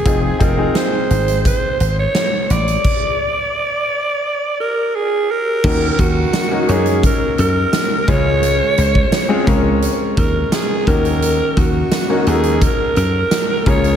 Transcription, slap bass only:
X:1
M:4/4
L:1/16
Q:1/4=86
K:Ebdor
V:1 name="Slap bass" clef=bass
F,,,2 F,,,2 z2 A,,,3 z A,,,2 z2 =A,,,2 | z16 | E,,2 E,,2 z2 G,,3 z G,,2 z2 D,,2- | D,,2 D,,2 z2 D,,3 z E,,2 z2 E,,2- |
E,,2 E,,2 z2 E,,3 z G,,2 z2 D,,2 |]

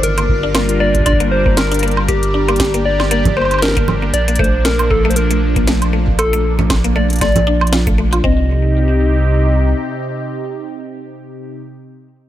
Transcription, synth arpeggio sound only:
X:1
M:4/4
L:1/16
Q:"Swing 16ths" 1/4=117
K:Cdor
V:1 name="Synth arpeggio sound"
z B, z D B, z B, z D B, z B, z D B, z | B, z D B, z B, z D B, z B, z D B, z B, | z B, A, z A, z B, A, z A, z B, A, z A, z | B, A, z A, z B, A, z A, z D z F A, A, F |
C2 z12 z2 | z16 |]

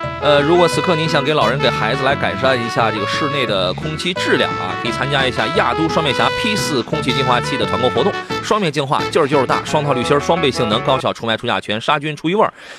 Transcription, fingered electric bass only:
X:1
M:4/4
L:1/8
Q:1/4=174
K:A
V:1 name="Fingered electric bass" clef=bass
E,,,4 G,,,2 B,,, z | D,,4 F,,2 A,,, z | A,,,4 C,,2 E,, z | A,,,4 C,,2 E,, z |
E,,,4 G,,,2 B,,, z | D,,4 F,,2 A,,, z | A,,, z3 A,,, z A,,, A,,, | A,,,2 E,,2 E,,2 C,,2 |]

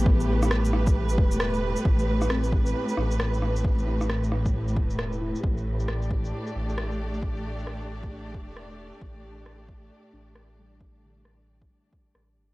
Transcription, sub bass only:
X:1
M:4/4
L:1/8
Q:"Swing 16ths" 1/4=134
K:Gmix
V:1 name="Sub bass" clef=bass
A,,,4- A,,, E,,,2 z | A,,,4 z A,,,3 | A,,,4- A,,, E,,,2 z | A,,,4 z A,,,3 |
A,,,4- A,,, E,,,2 z | A,,,4 z A,,,3 | A,,,4 z2 A,,, G,,, |]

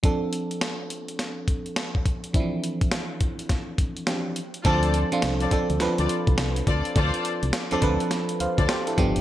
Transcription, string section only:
X:1
M:4/4
L:1/16
Q:"Swing 16ths" 1/4=104
K:Ddor
V:1 name="String section"
z16 | z16 | [FAcd]2 z3 [FAcd] z3 [FAcd] z4 [FAcd] z | [FAcd]2 z3 [FAcd] z4 z [FAcd] z4 |]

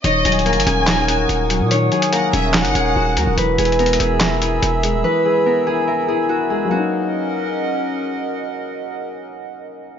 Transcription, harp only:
X:1
M:4/4
L:1/8
Q:1/4=144
K:Ebphr
V:1 name="Harp"
d A B A B G3 | d A B A B A G B | =B ^G _B G B G3 | =B ^G _B G B G _G ^G |
G6 z2 | z8 |]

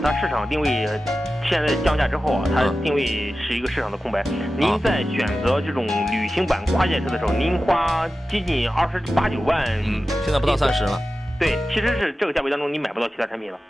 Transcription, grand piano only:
X:1
M:4/4
L:1/8
Q:"Swing" 1/4=100
K:F#
V:1 name="Grand piano"
[eg]2 [df] [ce]2 [Ac]3 | [=GB]4 z4 | z [Bd]2 [eg]4 [df] | [ce] [=de]4 z3 |
z [Ac]2 [df]3 [Ad] [Ac] |]
V:2 name="Grand piano"
z4 z [E,A,CD] z [=G,A,B,C] | [=G,B,C]3 z3 [G,A,B,C] z | [F,G,B,C]3 z3 [F,A,B,C] z | [E,=A,B,=E] z4 z [^E,A,B,=E] z |
z8 |]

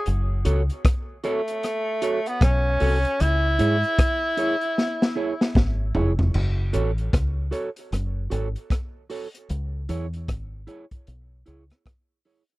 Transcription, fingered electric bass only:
X:1
M:4/4
L:1/16
Q:"Swing 16ths" 1/4=76
K:F#m
V:1 name="Fingered electric bass" clef=bass
F,,,2 C,, z8 z B,,,2 ^B,,, z | C,,2 G,, z8 z G,,,2 ^E,,,2 | F,,,2 A,,,2 C,,2 z2 F,,,2 G,,, z4 z | C,,2 E,,2 G,,,2 z2 B,,,2 C,, z4 z |]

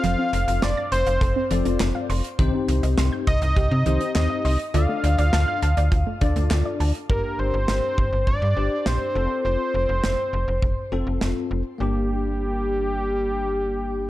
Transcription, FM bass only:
X:1
M:4/4
L:1/16
Q:1/4=102
K:Gm
V:1 name="FM bass" clef=bass
F,,, z F,,, F,,, F,,, z F,,, F,,, F,,, z F,,, F,,, F,,, z F,,, z | C,, z C,, C,, C,, z C,, C,, C,, C, C,, z E,, z C,, z | D,, z D,, D,, D,, z D,, D,, D,, z D,, D,, D,, z D,, z | G,,, z G,,, G,,, G,,, z G,,, G,,, G,,, G,, G,,, z B,,, z F,,, z |
F,,, z F,,, F,,, F,,, z F,,, F,,, F,,, z F,,, F,,, F,,, z F,,, z | G,,,16 |]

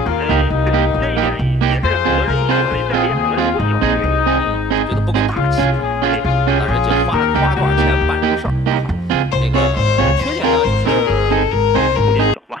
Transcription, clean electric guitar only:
X:1
M:4/4
L:1/16
Q:1/4=136
K:Fm
V:1 name="Clean electric guitar"
z2 [B,EG] z3 [B,EG] z3 [B,EG] z3 [B,EG] z | z2 [CFA] z3 [CFA] z3 [CFA] z3 [CFA] z | z2 [CEA] z3 [CEA] z3 [CEA] z3 [CEA] z | z2 [DFA] z3 [DFA] z3 [DFA] z3 [DFA] z |
z2 [B,EG] z3 [B,EG] z3 [B,EG] z3 [B,EG] z | z2 [CFA] z3 [CFA] z3 [CFA] z3 [CFA] z | z2 [CEA] z3 [CEA] z3 [CEA] z3 [CEA] z |]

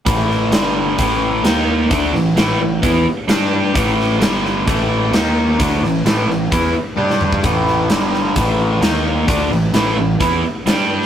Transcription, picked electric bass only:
X:1
M:4/4
L:1/8
Q:1/4=130
K:Gmix
V:1 name="Picked electric bass" clef=bass
A,,,2 G,,,2 A,,,2 ^D,,2 | D,, A,,, A,,, A,,, E,, z G,,2 | A,,,2 G,,,2 A,,,2 ^D,,2 | D,, A,,, A,,, A,,, E,, z G,,2 |
A,,,2 G,,,2 A,,,2 ^D,,2 | D,, A,,, A,,, A,,, E,, z G,,2 |]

